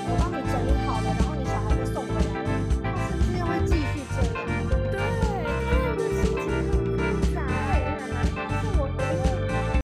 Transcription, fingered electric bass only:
0.08 0.28 A1 medium
0.45 0.70 G1 medium
0.70 0.91 A1 loud
0.95 1.16 A1 medium
1.20 1.41 C2 medium
1.46 1.67 G#1 loud
1.70 1.91 A1 loud
2.10 2.30 A1 medium
2.45 2.66 G1 medium
2.84 2.94 A1 medium
2.96 3.07 A1 medium
3.09 3.19 C2 medium
3.21 3.32 A2 medium
3.35 3.44 A1 medium
3.60 3.69 F#1 loud
3.71 3.92 G1 medium
4.10 4.31 G1 medium
4.47 4.68 F1 medium
4.72 4.93 G1 loud
4.98 5.19 G1 medium
5.23 5.44 A#1 medium
5.49 5.90 C2 loud
6.12 6.32 C2 medium
6.48 6.69 C2 medium
6.74 6.98 A#1 loud
6.98 7.19 C2 medium
7.24 7.45 C2 medium
7.48 7.90 F1 medium
8.11 8.33 F1 medium
8.49 8.70 G1 loud
8.74 9.00 F1 medium
9.00 9.21 G1 medium
9.25 9.46 G1 medium
9.50 9.71 A1 medium
9.74 9.81 A#1 loud

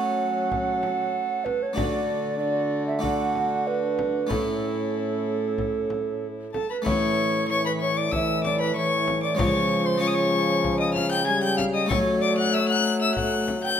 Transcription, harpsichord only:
0.00 1.45 F#3 medium
0.00 1.71 A3 medium
0.00 1.72 C#4 medium
0.00 1.72 F#4 medium
1.73 4.27 D3 medium
1.73 2.97 A3 soft
1.73 2.98 D4 soft
1.73 2.99 F#4 medium
2.99 4.25 A3 soft
2.99 4.25 D4 soft
2.99 4.26 F#4 soft
4.27 6.50 A2 soft
4.27 6.80 A3 soft
4.27 6.81 C#4 soft
4.27 6.81 E4 soft
6.82 9.33 A3 medium
6.82 9.33 C#4 medium
6.82 9.34 E4 medium
6.86 9.35 A2 medium
9.35 11.86 C#3 medium
9.35 9.96 G#3 medium
9.35 9.98 C#4 medium
9.35 9.99 F4 medium
9.98 11.84 G#3 medium
9.98 11.85 C#4 medium
9.98 11.86 F4 medium
11.86 13.79 F#3 medium
11.86 13.79 A3 medium
11.86 13.79 C#4 medium
11.86 13.79 A4 medium

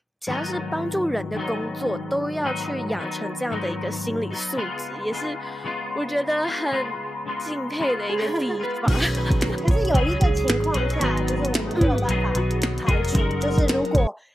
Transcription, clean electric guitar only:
0.27 1.33 G#2 medium
0.27 1.34 D#3 medium
0.27 1.36 F#3 medium
0.32 1.38 B3 medium
0.32 1.38 D#4 medium
1.34 2.42 G#2 medium
1.34 2.43 D#3 medium
1.34 2.44 F#3 medium
1.38 2.45 B3 medium
1.38 2.45 D#4 medium
2.44 2.97 G#2 medium
2.44 2.96 D#3 medium
2.44 2.97 F#3 medium
2.44 2.99 B3 medium
2.44 2.99 D#4 medium
2.97 3.49 D#3 soft
2.97 3.50 F#3 medium
2.97 3.52 B3 medium
2.97 3.51 D#4 medium
3.50 4.31 G#2 medium
3.50 4.32 D#3 medium
3.50 4.32 F#3 medium
3.50 4.32 B3 medium
3.50 4.29 D#4 medium
4.31 4.57 F#3 soft
4.31 4.57 B3 soft
4.31 4.58 D#4 soft
4.57 5.10 C#3 medium
4.57 5.12 G#3 medium
4.57 5.13 B3 medium
4.57 5.13 F4 medium
5.11 5.63 C#3 medium
5.11 5.65 G#3 medium
5.11 5.65 B3 medium
5.11 5.65 F4 medium
5.64 6.45 C#3 medium
5.64 6.47 G#3 medium
5.64 6.46 B3 medium
5.64 6.43 F4 medium
6.45 6.71 G#3 soft
6.45 6.72 B3 soft
6.45 6.72 F4 soft
6.72 7.24 C#3 medium
6.72 7.26 G#3 medium
6.72 7.27 B3 medium
6.72 7.27 F4 medium
7.25 7.78 C#3 medium
7.25 7.80 G#3 medium
7.25 7.81 B3 medium
7.25 7.81 F4 medium
7.79 8.60 C#3 medium
7.79 8.63 G#3 medium
7.79 8.61 B3 medium
7.79 8.59 F4 medium
8.60 8.88 G#3 soft
8.60 8.88 B3 soft
8.60 8.87 F4 soft
8.86 9.94 B2 medium
8.86 9.98 D#3 medium
8.86 9.93 F#3 medium
8.86 9.94 C#4 medium
8.91 9.95 D#4 medium
8.91 9.96 G#4 medium
9.93 10.77 F#3 medium
9.93 10.75 C#4 medium
9.93 10.75 D#4 medium
9.93 10.73 G#4 medium
10.74 11.01 F#3 soft
10.74 11.02 C#4 medium
10.74 11.02 D#4 soft
10.74 11.01 G#4 medium
10.99 12.07 G#2 medium
10.99 13.12 D#3 medium
10.99 12.06 F#3 medium
10.99 12.07 B3 medium
11.04 12.09 D#4 medium
11.04 12.10 G#4 medium
12.07 12.90 F#3 medium
12.07 12.88 B3 medium
12.07 12.88 D#4 medium
12.07 12.86 G#4 medium
12.87 13.11 F#3 soft
12.87 13.15 B3 medium
12.87 13.14 D#4 soft
12.87 13.14 G#4 medium
13.13 14.07 F#3 medium
13.13 14.07 G#3 medium
13.13 14.07 D#4 medium
13.17 14.07 F#4 medium
13.17 14.07 A#4 medium

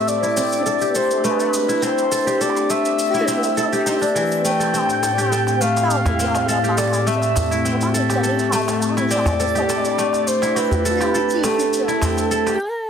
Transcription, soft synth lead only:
0.08 0.97 D5 loud
0.95 1.26 C5 medium
1.24 1.83 B4 medium
1.83 2.42 C5 medium
2.41 2.71 D5 loud
2.70 3.86 E5 loud
4.45 5.62 G5 loud
5.60 6.79 F5 loud
6.77 7.08 D5 medium
7.07 7.65 E5 medium
9.10 10.29 D5 loud
10.27 10.58 C5 medium
10.56 11.14 B4 medium
11.15 11.45 B4 medium
11.44 12.62 A4 medium

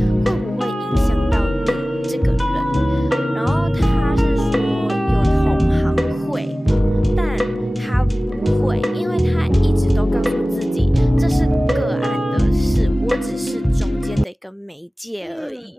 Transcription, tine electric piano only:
0.00 0.75 G#3 medium
0.00 0.75 D#4 medium
0.00 0.76 F#4 medium
0.00 0.77 A#4 medium
0.00 0.77 C5 medium
0.91 2.17 C#3 medium
0.91 2.17 B3 medium
0.91 2.18 D#4 medium
0.91 2.18 E4 medium
0.96 2.19 C#5 loud
2.72 3.66 C#3 medium
2.72 3.66 B3 medium
2.72 3.67 D#4 medium
2.72 3.68 E4 medium
2.77 3.68 C#5 medium
3.77 4.26 A#2 loud
3.77 4.26 G#3 medium
3.77 4.27 C#4 medium
3.77 4.28 E4 medium
3.83 4.28 A#4 loud
4.35 5.23 A#2 medium
4.35 5.23 G#3 medium
4.35 5.24 C#4 medium
4.35 5.25 E4 medium
4.40 5.25 A#4 medium
5.22 6.46 D#3 medium
5.22 6.47 A#3 medium
5.22 6.47 C#4 medium
5.22 6.48 G4 medium
5.27 6.49 D#5 medium
6.66 7.89 G#3 loud
6.66 7.90 D#4 medium
6.66 7.91 F#4 medium
6.66 7.91 A#4 loud
6.71 7.92 B4 loud
8.42 9.37 G#3 medium
8.42 9.37 D#4 medium
8.42 9.38 F#4 medium
8.42 9.38 A#4 medium
8.47 9.39 B4 loud
9.50 9.98 F#3 loud
9.50 9.98 C#4 loud
9.50 9.99 E4 medium
9.50 10.00 G#4 medium
9.54 10.00 A4 loud
10.08 10.95 F#3 medium
10.08 10.94 C#4 medium
10.08 10.96 E4 medium
10.08 10.97 G#4 medium
10.13 10.97 B4 loud
10.93 12.17 B2 loud
10.93 12.18 B3 medium
10.93 12.18 C#4 medium
10.93 12.19 D#4 medium
10.98 12.20 A4 loud
12.34 13.59 C#3 medium
12.34 13.60 G#3 medium
12.34 13.60 C4 medium
12.34 13.61 D#4 medium
12.39 13.62 F4 loud
14.15 14.24 C#3 medium
14.15 14.24 G#3 medium
14.15 14.24 C4 medium
14.15 14.24 D#4 medium
14.21 14.24 G#4 medium

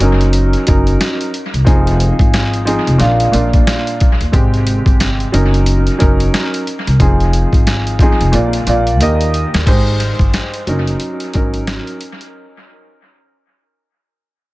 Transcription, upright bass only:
0.00 0.54 F#1 loud
0.68 0.95 F#1 loud
1.54 1.64 C2 medium
1.67 2.10 F1 loud
2.19 2.73 G#1 medium
2.87 2.98 F1 medium
3.00 3.27 A#1 loud
3.33 3.60 A#1 medium
4.20 4.31 D#2 medium
4.33 4.76 G#1 loud
4.86 5.24 G1 medium
5.33 5.87 F#1 loud
6.02 6.28 F#1 loud
6.87 7.01 C2 medium
7.00 7.43 F1 loud
7.53 8.07 G#1 medium
8.20 8.31 F1 medium
8.34 8.60 A#1 loud
8.67 9.00 A#1 medium
9.00 9.43 D#2 loud
9.54 9.64 D#2 medium
9.67 10.10 G#1 loud
10.19 10.30 G1 medium
10.67 10.94 F#1 loud
11.35 11.78 G#1 medium

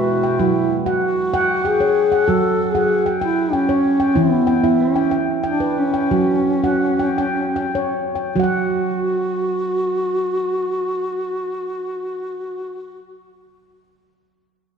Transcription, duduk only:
0.00 0.43 F#4 medium
0.41 0.76 E4 medium
1.04 1.68 F#4 medium
1.67 2.31 G#4 medium
2.30 2.64 A4 medium
2.64 2.72 A4 medium
2.70 3.12 G#4 medium
3.23 3.55 E4 medium
3.53 4.18 C#4 medium
4.17 4.82 B3 medium
4.80 5.16 C#4 medium
5.46 5.80 D4 medium
5.79 7.96 C#4 medium
8.37 13.07 F#4 medium

